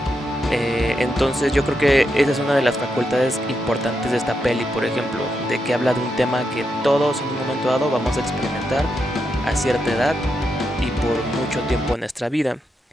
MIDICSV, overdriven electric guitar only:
0, 0, Header, 1, 2, 480
1, 0, Start_track
1, 0, Tempo, 363636
1, 1056, Time_signature, 4, 2, 24, 8
1, 15758, End_track
2, 0, Start_track
2, 0, Title_t, "Overdriven electric guitar"
2, 0, Program_c, 0, 29
2, 80, Note_on_c, 0, 50, 84
2, 97, Note_on_c, 0, 62, 88
2, 102, Note_on_c, 0, 66, 103
2, 106, Note_on_c, 0, 69, 107
2, 560, Note_off_c, 0, 50, 0
2, 576, Note_on_c, 0, 50, 84
2, 580, Note_off_c, 0, 62, 0
2, 582, Note_off_c, 0, 66, 0
2, 596, Note_on_c, 0, 62, 78
2, 598, Note_on_c, 0, 66, 90
2, 605, Note_off_c, 0, 69, 0
2, 610, Note_on_c, 0, 69, 88
2, 818, Note_off_c, 0, 50, 0
2, 821, Note_off_c, 0, 62, 0
2, 834, Note_on_c, 0, 50, 78
2, 837, Note_on_c, 0, 62, 83
2, 838, Note_off_c, 0, 66, 0
2, 854, Note_on_c, 0, 66, 89
2, 859, Note_off_c, 0, 69, 0
2, 864, Note_on_c, 0, 69, 96
2, 1059, Note_off_c, 0, 50, 0
2, 1068, Note_off_c, 0, 62, 0
2, 1071, Note_off_c, 0, 66, 0
2, 1075, Note_on_c, 0, 50, 90
2, 1078, Note_off_c, 0, 69, 0
2, 1084, Note_on_c, 0, 62, 88
2, 1086, Note_on_c, 0, 66, 106
2, 1094, Note_on_c, 0, 69, 98
2, 1519, Note_off_c, 0, 50, 0
2, 1521, Note_off_c, 0, 62, 0
2, 1529, Note_off_c, 0, 66, 0
2, 1535, Note_on_c, 0, 50, 85
2, 1537, Note_on_c, 0, 62, 94
2, 1545, Note_on_c, 0, 66, 94
2, 1547, Note_off_c, 0, 69, 0
2, 1563, Note_on_c, 0, 69, 94
2, 1771, Note_off_c, 0, 50, 0
2, 1785, Note_off_c, 0, 62, 0
2, 1785, Note_off_c, 0, 66, 0
2, 1787, Note_on_c, 0, 50, 80
2, 1792, Note_off_c, 0, 69, 0
2, 1800, Note_on_c, 0, 66, 88
2, 1801, Note_on_c, 0, 62, 87
2, 1808, Note_on_c, 0, 69, 93
2, 2014, Note_off_c, 0, 50, 0
2, 2024, Note_off_c, 0, 62, 0
2, 2030, Note_on_c, 0, 50, 91
2, 2031, Note_off_c, 0, 66, 0
2, 2040, Note_on_c, 0, 62, 89
2, 2044, Note_off_c, 0, 69, 0
2, 2047, Note_on_c, 0, 66, 97
2, 2060, Note_on_c, 0, 69, 106
2, 2479, Note_off_c, 0, 50, 0
2, 2490, Note_off_c, 0, 62, 0
2, 2495, Note_on_c, 0, 50, 88
2, 2497, Note_off_c, 0, 66, 0
2, 2497, Note_off_c, 0, 69, 0
2, 2505, Note_on_c, 0, 62, 90
2, 2512, Note_on_c, 0, 69, 90
2, 2513, Note_on_c, 0, 66, 83
2, 2719, Note_off_c, 0, 50, 0
2, 2735, Note_off_c, 0, 62, 0
2, 2735, Note_on_c, 0, 50, 82
2, 2742, Note_off_c, 0, 66, 0
2, 2749, Note_off_c, 0, 69, 0
2, 2751, Note_on_c, 0, 62, 83
2, 2757, Note_on_c, 0, 66, 91
2, 2765, Note_on_c, 0, 69, 98
2, 2957, Note_off_c, 0, 50, 0
2, 2965, Note_off_c, 0, 62, 0
2, 2968, Note_off_c, 0, 66, 0
2, 2972, Note_off_c, 0, 69, 0
2, 2979, Note_on_c, 0, 45, 87
2, 2999, Note_on_c, 0, 57, 83
2, 3000, Note_on_c, 0, 61, 89
2, 3016, Note_on_c, 0, 64, 104
2, 3020, Note_on_c, 0, 69, 103
2, 3223, Note_off_c, 0, 69, 0
2, 3229, Note_on_c, 0, 69, 84
2, 3243, Note_off_c, 0, 64, 0
2, 3248, Note_on_c, 0, 64, 73
2, 3274, Note_off_c, 0, 61, 0
2, 3279, Note_on_c, 0, 61, 68
2, 3438, Note_off_c, 0, 57, 0
2, 3443, Note_on_c, 0, 57, 77
2, 3467, Note_off_c, 0, 61, 0
2, 3472, Note_on_c, 0, 61, 83
2, 3478, Note_off_c, 0, 64, 0
2, 3483, Note_on_c, 0, 64, 77
2, 3495, Note_off_c, 0, 69, 0
2, 3500, Note_on_c, 0, 69, 92
2, 3674, Note_off_c, 0, 69, 0
2, 3679, Note_on_c, 0, 69, 83
2, 3681, Note_off_c, 0, 64, 0
2, 3686, Note_on_c, 0, 64, 93
2, 3702, Note_off_c, 0, 61, 0
2, 3706, Note_off_c, 0, 57, 0
2, 3707, Note_on_c, 0, 61, 82
2, 3711, Note_on_c, 0, 57, 78
2, 3719, Note_off_c, 0, 45, 0
2, 3724, Note_on_c, 0, 45, 69
2, 3900, Note_off_c, 0, 57, 0
2, 3905, Note_on_c, 0, 57, 68
2, 3920, Note_off_c, 0, 61, 0
2, 3925, Note_on_c, 0, 61, 79
2, 3932, Note_off_c, 0, 64, 0
2, 3937, Note_on_c, 0, 64, 81
2, 3947, Note_off_c, 0, 69, 0
2, 3952, Note_on_c, 0, 69, 81
2, 4140, Note_off_c, 0, 69, 0
2, 4146, Note_on_c, 0, 69, 101
2, 4161, Note_off_c, 0, 64, 0
2, 4164, Note_off_c, 0, 61, 0
2, 4166, Note_on_c, 0, 64, 100
2, 4169, Note_on_c, 0, 61, 80
2, 4178, Note_off_c, 0, 57, 0
2, 4183, Note_on_c, 0, 57, 86
2, 4190, Note_off_c, 0, 45, 0
2, 4196, Note_on_c, 0, 45, 82
2, 4375, Note_off_c, 0, 57, 0
2, 4380, Note_on_c, 0, 57, 76
2, 4388, Note_off_c, 0, 61, 0
2, 4393, Note_on_c, 0, 61, 72
2, 4402, Note_off_c, 0, 64, 0
2, 4408, Note_on_c, 0, 64, 83
2, 4419, Note_off_c, 0, 69, 0
2, 4425, Note_on_c, 0, 69, 87
2, 4591, Note_off_c, 0, 69, 0
2, 4596, Note_on_c, 0, 69, 76
2, 4620, Note_off_c, 0, 64, 0
2, 4625, Note_on_c, 0, 64, 63
2, 4643, Note_off_c, 0, 61, 0
2, 4648, Note_on_c, 0, 61, 61
2, 4833, Note_off_c, 0, 45, 0
2, 4838, Note_on_c, 0, 45, 92
2, 4846, Note_off_c, 0, 57, 0
2, 4851, Note_on_c, 0, 57, 96
2, 4862, Note_off_c, 0, 61, 0
2, 4867, Note_on_c, 0, 61, 102
2, 4870, Note_off_c, 0, 64, 0
2, 4876, Note_on_c, 0, 64, 90
2, 4879, Note_off_c, 0, 69, 0
2, 4884, Note_on_c, 0, 69, 100
2, 5092, Note_off_c, 0, 69, 0
2, 5097, Note_on_c, 0, 69, 75
2, 5107, Note_off_c, 0, 64, 0
2, 5113, Note_on_c, 0, 64, 79
2, 5136, Note_off_c, 0, 61, 0
2, 5141, Note_on_c, 0, 61, 68
2, 5333, Note_off_c, 0, 57, 0
2, 5339, Note_on_c, 0, 57, 72
2, 5352, Note_off_c, 0, 61, 0
2, 5358, Note_on_c, 0, 61, 79
2, 5359, Note_off_c, 0, 64, 0
2, 5364, Note_on_c, 0, 64, 80
2, 5374, Note_off_c, 0, 69, 0
2, 5379, Note_on_c, 0, 69, 79
2, 5575, Note_off_c, 0, 69, 0
2, 5580, Note_on_c, 0, 69, 89
2, 5593, Note_off_c, 0, 64, 0
2, 5596, Note_off_c, 0, 61, 0
2, 5598, Note_on_c, 0, 64, 88
2, 5601, Note_on_c, 0, 61, 89
2, 5617, Note_off_c, 0, 45, 0
2, 5617, Note_off_c, 0, 57, 0
2, 5622, Note_on_c, 0, 45, 81
2, 5623, Note_on_c, 0, 57, 72
2, 5827, Note_off_c, 0, 57, 0
2, 5832, Note_on_c, 0, 57, 85
2, 5846, Note_off_c, 0, 61, 0
2, 5852, Note_on_c, 0, 61, 77
2, 5857, Note_off_c, 0, 64, 0
2, 5862, Note_on_c, 0, 64, 86
2, 5879, Note_off_c, 0, 69, 0
2, 5884, Note_on_c, 0, 69, 85
2, 6069, Note_off_c, 0, 69, 0
2, 6074, Note_on_c, 0, 69, 85
2, 6079, Note_off_c, 0, 64, 0
2, 6084, Note_on_c, 0, 64, 88
2, 6090, Note_off_c, 0, 61, 0
2, 6095, Note_on_c, 0, 61, 91
2, 6109, Note_off_c, 0, 57, 0
2, 6114, Note_on_c, 0, 57, 79
2, 6116, Note_off_c, 0, 45, 0
2, 6122, Note_on_c, 0, 45, 80
2, 6318, Note_off_c, 0, 57, 0
2, 6323, Note_on_c, 0, 57, 76
2, 6338, Note_off_c, 0, 61, 0
2, 6344, Note_on_c, 0, 61, 75
2, 6350, Note_off_c, 0, 64, 0
2, 6355, Note_on_c, 0, 64, 79
2, 6357, Note_off_c, 0, 69, 0
2, 6362, Note_on_c, 0, 69, 83
2, 6533, Note_off_c, 0, 69, 0
2, 6538, Note_on_c, 0, 69, 73
2, 6563, Note_off_c, 0, 64, 0
2, 6569, Note_on_c, 0, 64, 71
2, 6586, Note_off_c, 0, 61, 0
2, 6591, Note_on_c, 0, 61, 64
2, 6798, Note_off_c, 0, 45, 0
2, 6803, Note_on_c, 0, 45, 91
2, 6808, Note_off_c, 0, 57, 0
2, 6813, Note_on_c, 0, 57, 90
2, 6824, Note_off_c, 0, 61, 0
2, 6829, Note_on_c, 0, 61, 90
2, 6832, Note_off_c, 0, 64, 0
2, 6838, Note_on_c, 0, 64, 102
2, 6841, Note_off_c, 0, 69, 0
2, 6846, Note_on_c, 0, 69, 94
2, 7023, Note_off_c, 0, 69, 0
2, 7028, Note_on_c, 0, 69, 84
2, 7051, Note_off_c, 0, 64, 0
2, 7056, Note_on_c, 0, 64, 76
2, 7072, Note_off_c, 0, 61, 0
2, 7077, Note_on_c, 0, 61, 75
2, 7277, Note_off_c, 0, 57, 0
2, 7282, Note_on_c, 0, 57, 76
2, 7291, Note_off_c, 0, 61, 0
2, 7296, Note_on_c, 0, 61, 83
2, 7302, Note_off_c, 0, 64, 0
2, 7308, Note_on_c, 0, 64, 83
2, 7322, Note_off_c, 0, 69, 0
2, 7327, Note_on_c, 0, 69, 92
2, 7514, Note_off_c, 0, 69, 0
2, 7519, Note_on_c, 0, 69, 94
2, 7523, Note_off_c, 0, 64, 0
2, 7529, Note_on_c, 0, 64, 89
2, 7543, Note_off_c, 0, 61, 0
2, 7548, Note_on_c, 0, 61, 89
2, 7554, Note_off_c, 0, 57, 0
2, 7556, Note_off_c, 0, 45, 0
2, 7560, Note_on_c, 0, 57, 85
2, 7561, Note_on_c, 0, 45, 68
2, 7756, Note_off_c, 0, 57, 0
2, 7769, Note_off_c, 0, 61, 0
2, 7771, Note_on_c, 0, 57, 79
2, 7785, Note_off_c, 0, 64, 0
2, 7785, Note_on_c, 0, 61, 80
2, 7800, Note_off_c, 0, 69, 0
2, 7801, Note_on_c, 0, 64, 88
2, 7815, Note_on_c, 0, 69, 82
2, 7979, Note_off_c, 0, 69, 0
2, 7992, Note_off_c, 0, 64, 0
2, 7995, Note_on_c, 0, 69, 96
2, 7999, Note_off_c, 0, 61, 0
2, 8008, Note_on_c, 0, 64, 87
2, 8015, Note_on_c, 0, 61, 81
2, 8022, Note_off_c, 0, 45, 0
2, 8025, Note_off_c, 0, 57, 0
2, 8041, Note_on_c, 0, 57, 80
2, 8051, Note_on_c, 0, 45, 72
2, 8234, Note_off_c, 0, 57, 0
2, 8249, Note_off_c, 0, 61, 0
2, 8250, Note_on_c, 0, 57, 83
2, 8258, Note_off_c, 0, 64, 0
2, 8265, Note_on_c, 0, 61, 80
2, 8274, Note_on_c, 0, 64, 89
2, 8277, Note_off_c, 0, 69, 0
2, 8293, Note_on_c, 0, 69, 80
2, 8472, Note_off_c, 0, 69, 0
2, 8488, Note_on_c, 0, 69, 74
2, 8500, Note_off_c, 0, 64, 0
2, 8507, Note_off_c, 0, 45, 0
2, 8516, Note_on_c, 0, 64, 67
2, 8517, Note_off_c, 0, 61, 0
2, 8533, Note_on_c, 0, 61, 60
2, 8724, Note_off_c, 0, 57, 0
2, 8730, Note_on_c, 0, 45, 91
2, 8736, Note_off_c, 0, 61, 0
2, 8740, Note_on_c, 0, 57, 96
2, 8751, Note_off_c, 0, 64, 0
2, 8752, Note_on_c, 0, 61, 87
2, 8759, Note_off_c, 0, 69, 0
2, 8766, Note_on_c, 0, 64, 89
2, 8775, Note_on_c, 0, 69, 94
2, 8957, Note_off_c, 0, 69, 0
2, 8973, Note_on_c, 0, 69, 80
2, 8985, Note_off_c, 0, 64, 0
2, 8997, Note_off_c, 0, 61, 0
2, 9001, Note_on_c, 0, 64, 67
2, 9013, Note_on_c, 0, 61, 70
2, 9206, Note_off_c, 0, 57, 0
2, 9208, Note_off_c, 0, 45, 0
2, 9219, Note_off_c, 0, 61, 0
2, 9222, Note_on_c, 0, 57, 74
2, 9235, Note_on_c, 0, 61, 83
2, 9239, Note_off_c, 0, 64, 0
2, 9254, Note_on_c, 0, 64, 77
2, 9255, Note_off_c, 0, 69, 0
2, 9271, Note_on_c, 0, 69, 90
2, 9449, Note_off_c, 0, 69, 0
2, 9458, Note_off_c, 0, 64, 0
2, 9460, Note_off_c, 0, 61, 0
2, 9464, Note_on_c, 0, 69, 96
2, 9473, Note_on_c, 0, 64, 78
2, 9476, Note_on_c, 0, 61, 89
2, 9481, Note_off_c, 0, 57, 0
2, 9497, Note_on_c, 0, 57, 81
2, 9507, Note_on_c, 0, 45, 75
2, 9685, Note_off_c, 0, 57, 0
2, 9700, Note_on_c, 0, 57, 78
2, 9704, Note_off_c, 0, 61, 0
2, 9716, Note_off_c, 0, 64, 0
2, 9720, Note_on_c, 0, 61, 82
2, 9726, Note_off_c, 0, 69, 0
2, 9732, Note_on_c, 0, 64, 76
2, 9742, Note_on_c, 0, 69, 83
2, 9911, Note_off_c, 0, 69, 0
2, 9927, Note_off_c, 0, 64, 0
2, 9927, Note_on_c, 0, 69, 91
2, 9940, Note_off_c, 0, 61, 0
2, 9943, Note_on_c, 0, 64, 96
2, 9951, Note_off_c, 0, 57, 0
2, 9956, Note_on_c, 0, 61, 89
2, 9957, Note_off_c, 0, 45, 0
2, 9966, Note_on_c, 0, 57, 77
2, 9983, Note_on_c, 0, 45, 80
2, 10155, Note_off_c, 0, 57, 0
2, 10162, Note_off_c, 0, 61, 0
2, 10171, Note_on_c, 0, 57, 84
2, 10178, Note_on_c, 0, 61, 82
2, 10180, Note_off_c, 0, 64, 0
2, 10191, Note_off_c, 0, 69, 0
2, 10196, Note_on_c, 0, 64, 80
2, 10207, Note_on_c, 0, 69, 77
2, 10382, Note_off_c, 0, 69, 0
2, 10398, Note_on_c, 0, 69, 65
2, 10414, Note_off_c, 0, 64, 0
2, 10427, Note_off_c, 0, 61, 0
2, 10430, Note_on_c, 0, 64, 68
2, 10436, Note_off_c, 0, 45, 0
2, 10443, Note_on_c, 0, 61, 57
2, 10629, Note_off_c, 0, 69, 0
2, 10636, Note_off_c, 0, 57, 0
2, 10645, Note_off_c, 0, 64, 0
2, 10646, Note_on_c, 0, 55, 85
2, 10651, Note_off_c, 0, 61, 0
2, 10664, Note_on_c, 0, 62, 86
2, 10680, Note_on_c, 0, 59, 88
2, 10695, Note_on_c, 0, 71, 104
2, 10883, Note_off_c, 0, 71, 0
2, 10889, Note_on_c, 0, 71, 87
2, 10909, Note_off_c, 0, 59, 0
2, 10914, Note_on_c, 0, 59, 75
2, 10915, Note_off_c, 0, 62, 0
2, 10920, Note_on_c, 0, 62, 73
2, 11122, Note_off_c, 0, 55, 0
2, 11127, Note_on_c, 0, 55, 77
2, 11141, Note_off_c, 0, 62, 0
2, 11147, Note_off_c, 0, 59, 0
2, 11147, Note_on_c, 0, 62, 84
2, 11152, Note_on_c, 0, 59, 91
2, 11159, Note_off_c, 0, 71, 0
2, 11164, Note_on_c, 0, 71, 85
2, 11362, Note_off_c, 0, 71, 0
2, 11367, Note_on_c, 0, 71, 86
2, 11379, Note_off_c, 0, 59, 0
2, 11384, Note_on_c, 0, 59, 90
2, 11396, Note_off_c, 0, 62, 0
2, 11402, Note_on_c, 0, 62, 85
2, 11407, Note_off_c, 0, 55, 0
2, 11412, Note_on_c, 0, 55, 82
2, 11590, Note_off_c, 0, 55, 0
2, 11606, Note_on_c, 0, 55, 74
2, 11618, Note_off_c, 0, 59, 0
2, 11620, Note_off_c, 0, 62, 0
2, 11625, Note_on_c, 0, 62, 71
2, 11634, Note_on_c, 0, 59, 81
2, 11641, Note_off_c, 0, 71, 0
2, 11656, Note_on_c, 0, 71, 82
2, 11837, Note_off_c, 0, 71, 0
2, 11853, Note_on_c, 0, 71, 93
2, 11855, Note_off_c, 0, 59, 0
2, 11871, Note_on_c, 0, 59, 85
2, 11881, Note_off_c, 0, 62, 0
2, 11883, Note_off_c, 0, 55, 0
2, 11887, Note_on_c, 0, 62, 79
2, 11899, Note_on_c, 0, 55, 79
2, 12072, Note_off_c, 0, 55, 0
2, 12088, Note_on_c, 0, 55, 81
2, 12098, Note_off_c, 0, 62, 0
2, 12104, Note_on_c, 0, 62, 79
2, 12107, Note_off_c, 0, 59, 0
2, 12122, Note_off_c, 0, 71, 0
2, 12123, Note_on_c, 0, 59, 83
2, 12137, Note_on_c, 0, 71, 96
2, 12344, Note_off_c, 0, 71, 0
2, 12360, Note_on_c, 0, 71, 79
2, 12362, Note_off_c, 0, 59, 0
2, 12377, Note_on_c, 0, 59, 62
2, 12390, Note_off_c, 0, 62, 0
2, 12395, Note_on_c, 0, 62, 62
2, 12559, Note_off_c, 0, 55, 0
2, 12575, Note_on_c, 0, 55, 86
2, 12591, Note_off_c, 0, 62, 0
2, 12596, Note_on_c, 0, 62, 88
2, 12597, Note_off_c, 0, 59, 0
2, 12600, Note_off_c, 0, 71, 0
2, 12613, Note_on_c, 0, 59, 100
2, 12616, Note_on_c, 0, 71, 88
2, 12793, Note_off_c, 0, 71, 0
2, 12809, Note_on_c, 0, 71, 81
2, 12814, Note_off_c, 0, 59, 0
2, 12830, Note_on_c, 0, 59, 72
2, 12848, Note_off_c, 0, 62, 0
2, 12854, Note_on_c, 0, 62, 62
2, 13040, Note_off_c, 0, 55, 0
2, 13056, Note_on_c, 0, 55, 88
2, 13069, Note_off_c, 0, 59, 0
2, 13075, Note_off_c, 0, 62, 0
2, 13080, Note_on_c, 0, 62, 84
2, 13085, Note_on_c, 0, 59, 86
2, 13087, Note_off_c, 0, 71, 0
2, 13103, Note_on_c, 0, 71, 98
2, 13270, Note_off_c, 0, 71, 0
2, 13283, Note_off_c, 0, 59, 0
2, 13286, Note_on_c, 0, 71, 86
2, 13299, Note_on_c, 0, 59, 89
2, 13301, Note_off_c, 0, 62, 0
2, 13307, Note_on_c, 0, 62, 76
2, 13312, Note_off_c, 0, 55, 0
2, 13328, Note_on_c, 0, 55, 84
2, 13515, Note_off_c, 0, 55, 0
2, 13531, Note_on_c, 0, 55, 68
2, 13543, Note_off_c, 0, 62, 0
2, 13544, Note_off_c, 0, 59, 0
2, 13548, Note_on_c, 0, 62, 72
2, 13558, Note_off_c, 0, 71, 0
2, 13560, Note_on_c, 0, 59, 79
2, 13574, Note_on_c, 0, 71, 92
2, 13755, Note_off_c, 0, 71, 0
2, 13768, Note_off_c, 0, 59, 0
2, 13771, Note_on_c, 0, 71, 99
2, 13784, Note_on_c, 0, 59, 93
2, 13798, Note_off_c, 0, 55, 0
2, 13800, Note_off_c, 0, 62, 0
2, 13805, Note_on_c, 0, 62, 80
2, 13814, Note_on_c, 0, 55, 74
2, 13987, Note_off_c, 0, 55, 0
2, 14003, Note_on_c, 0, 55, 75
2, 14013, Note_off_c, 0, 59, 0
2, 14018, Note_off_c, 0, 62, 0
2, 14024, Note_on_c, 0, 62, 74
2, 14029, Note_on_c, 0, 59, 73
2, 14031, Note_off_c, 0, 71, 0
2, 14047, Note_on_c, 0, 71, 89
2, 14221, Note_off_c, 0, 71, 0
2, 14237, Note_on_c, 0, 71, 81
2, 14246, Note_off_c, 0, 59, 0
2, 14261, Note_on_c, 0, 59, 71
2, 14282, Note_off_c, 0, 62, 0
2, 14287, Note_on_c, 0, 62, 64
2, 14473, Note_off_c, 0, 71, 0
2, 14477, Note_off_c, 0, 55, 0
2, 14486, Note_off_c, 0, 59, 0
2, 14487, Note_on_c, 0, 50, 89
2, 14495, Note_off_c, 0, 62, 0
2, 14500, Note_on_c, 0, 62, 97
2, 14510, Note_on_c, 0, 66, 96
2, 14527, Note_on_c, 0, 69, 107
2, 14725, Note_off_c, 0, 69, 0
2, 14731, Note_on_c, 0, 69, 82
2, 14749, Note_off_c, 0, 66, 0
2, 14754, Note_on_c, 0, 66, 76
2, 14772, Note_off_c, 0, 62, 0
2, 14777, Note_on_c, 0, 62, 72
2, 14950, Note_off_c, 0, 50, 0
2, 14956, Note_on_c, 0, 50, 88
2, 14972, Note_off_c, 0, 62, 0
2, 14978, Note_on_c, 0, 62, 84
2, 14988, Note_off_c, 0, 66, 0
2, 14993, Note_on_c, 0, 66, 77
2, 14998, Note_off_c, 0, 69, 0
2, 15003, Note_on_c, 0, 69, 84
2, 15186, Note_off_c, 0, 69, 0
2, 15191, Note_on_c, 0, 69, 92
2, 15204, Note_off_c, 0, 66, 0
2, 15210, Note_on_c, 0, 66, 85
2, 15218, Note_off_c, 0, 62, 0
2, 15223, Note_on_c, 0, 62, 80
2, 15232, Note_off_c, 0, 50, 0
2, 15237, Note_on_c, 0, 50, 73
2, 15407, Note_off_c, 0, 50, 0
2, 15421, Note_off_c, 0, 62, 0
2, 15422, Note_on_c, 0, 50, 84
2, 15437, Note_off_c, 0, 66, 0
2, 15437, Note_on_c, 0, 62, 80
2, 15453, Note_on_c, 0, 66, 83
2, 15461, Note_off_c, 0, 69, 0
2, 15466, Note_on_c, 0, 69, 84
2, 15657, Note_off_c, 0, 69, 0
2, 15663, Note_on_c, 0, 69, 97
2, 15665, Note_off_c, 0, 66, 0
2, 15679, Note_off_c, 0, 62, 0
2, 15681, Note_on_c, 0, 66, 87
2, 15683, Note_off_c, 0, 50, 0
2, 15695, Note_on_c, 0, 62, 89
2, 15699, Note_on_c, 0, 50, 72
2, 15758, Note_off_c, 0, 50, 0
2, 15758, Note_off_c, 0, 62, 0
2, 15758, Note_off_c, 0, 66, 0
2, 15758, Note_off_c, 0, 69, 0
2, 15758, End_track
0, 0, End_of_file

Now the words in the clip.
Eh, entonces yo creo que esa es una de las facultades importantes de esta peli, por ejemplo, de que habla de un tema que todos en un momento dado vamos a experimentar a cierta edad y por mucho tiempo en nuestra vida.